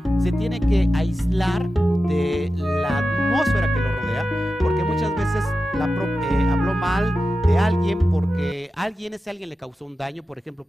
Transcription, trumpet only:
\new Staff \with { instrumentName = "Trumpet" } { \time 5/4 \key ais \phrygian \tempo 4 = 106 r1 r8 dis''8 | cis''4. b'4. ais'4 gis'8 cis''8 | b'8. ais'8. gis'4 ais'4. r8 b'8 | }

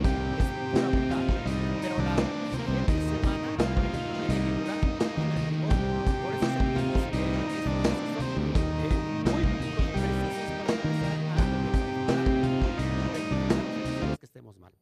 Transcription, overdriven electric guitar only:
\new Staff \with { instrumentName = "Overdriven electric guitar" } { \time 4/4 \key c \minor \tempo 4 = 85 c4 c'8 ees'8 g8 ees'8 c'8 c8 | ees4 bes8 ees'8 g8 ees'8 bes8 ees8 | c4 c'8 ees'8 g8 ees'8 c'8 c8 | ees4 bes8 ees'8 g8 ees'8 bes8 ees8 |
c4 c'8 ees'8 g8 ees'8 c'8 c8 | }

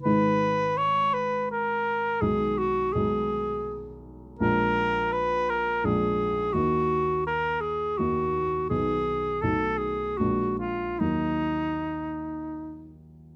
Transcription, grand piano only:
\new Staff \with { instrumentName = "Grand piano" } { \clef bass \time 3/4 \key ees \minor \tempo 4 = 82 <aes,, ees aes ees'>2. | <ces, ees aes ees'>4 <ces, ees aes ees'>2 | <bes,, f aes d'>2 <bes,, f aes d'>4 | <ees, ees bes ees'>2 <ees, ees bes ees'>4 |
<ces, ees ces' ees'>4 <b,, dis a dis'>4 <bes,, aes bes d'>4 | <ees, ges bes ees'>2. | }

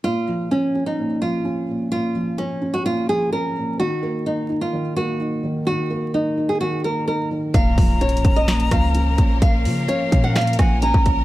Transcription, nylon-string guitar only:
\new Staff \with { instrumentName = "Nylon-string guitar" } { \time 4/4 \key bes \phrygian \tempo 4 = 128 f'4 des'8. ees'8. f'4. | f'4 des'8. ges'16 f'8 aes'8 bes'4 | ges'4 ees'8. f'8. ges'4. | ges'4 ees'8. aes'16 ges'8 bes'8 bes'8 r8 |
f''4 des''8. ees''8. f''4. | f''4 des''8. ges''16 f''8 aes''8 bes''4 | }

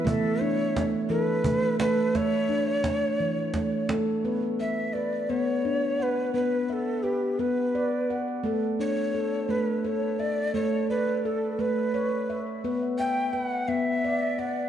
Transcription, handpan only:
<<
  \new Staff \with { instrumentName = "Handpan" } { \time 6/8 \key b \minor \tempo 4. = 57 << { e''8 d'4 a'4 a'8 | e''8 d'4. r8 a'8 | b'8 e''4. r8 fis''8 | b'8 e''4. r8 fis''8 |
a'8 d'4. r8 e''8 | a'8 d''4. r8 e''8 | b'8 e''4. r8 fis''8 | } \\ { r4 a4 a4 | a4 a4 a4 | b4 b'4 d'4 | r4 b'4 d''4 |
r4 a'4 a'4 | r4 a'4 cis''4 | r4 b'4 d''4 | } >> }
  \new Staff \with { instrumentName = "Handpan" } { \time 6/8 \key b \minor a4. e4 a8 | r4. e4 a8 | r4. b4. | b4. b4. |
a4. a4. | a4. a4. | b4. b4. | }
>>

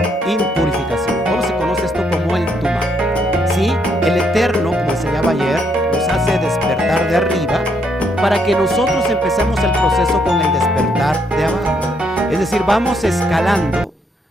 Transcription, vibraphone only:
\new Staff \with { instrumentName = "Vibraphone" } { \time 4/4 \key bes \minor \tempo 4 = 173 << { f''4 ges''4 aes''4 f''8 ees''8~ | ees''2.~ ees''8 r8 | f''4 ges''4 aes''4 f''8 ees''8~ | ees''2 r2 |
f''4 ges''4 aes''4 ges''8 e''8~ | e''2.~ e''8 r8 | f''4 ges''8 f''4. r8 ges''8 | bes''4. a''2 r8 |
r1 | r1 | } \\ { des''4 des''4 f''4 des''8 c''8~ | c''2.~ c''8 r8 | des''4 des''4 f''4 des''8 c''8~ | c''2.~ c''8 r8 |
des''4 ees''4 ees''4 ees''8 ces''8~ | ces''2.~ ces''8 r8 | des''4 des''8 des''4. r8 ees''8 | ges''4. f''2 r8 |
r1 | r1 | } >> }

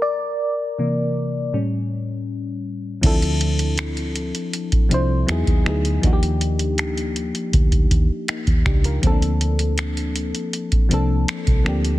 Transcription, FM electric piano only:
\new Staff \with { instrumentName = "FM electric piano" } { \time 4/4 \key a \phrygian \tempo 4 = 80 << { d''2 r2 | \key d \phrygian r1 | r2. <bes ees'>8 <d' g'>16 <f' bes'>16~ | <f' bes'>16 r2. r8. | } \\ { r4 <c e bes>8 r8 <a, g cis'>2 | <e f c' d' e' a'>4. r4 <f c' d' e' c''>8 <fis b dis' e' gis'>8 <fis b dis' e' gis'>8 | <f bes d' ees' fis' g'>4. r2 r8 | <f bes c' cis' d' a'>4. r4 <f bes c' d' a'>4 <f bes c' d' g'>8 | } >> }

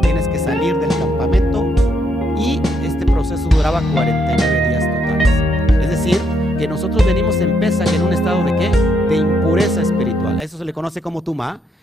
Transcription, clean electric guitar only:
\new Staff \with { instrumentName = "Clean electric guitar" } { \time 4/4 \key ees \mixolydian \tempo 4 = 69 <f aes'>8 des'8 aes'8 des'8 bes8 aes'8 des'8 aes'8 | ees8 bes8 ees'8 f'16 g'16 bes8 ees'8 bes8 ees'8 | f8 aes8 c'8 aes'8 aes8 c'8 aes8 c'8 | }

